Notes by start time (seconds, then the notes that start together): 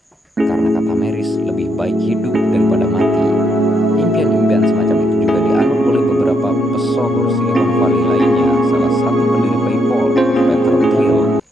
0.37 A3 C#4 E4 F#4 G#4 E5
2.34 A3 C#4 E4 G#4
2.98 A3 C#4 E4 G#4
4.62 A3 C#4 E4 G#4
5.28 A3 C#4 E4 G#4
5.58 A#3 C4 C#4 F4 G#4 C#6
7.55 C4 C#4 F4 G#4
8.20 C4 C#4 F4 G#4
10.16 C4 C#4 F4 C5
10.35 C4 C#4 F4 G#4
10.81 A3 C#4 E4 F#4 G#4 E5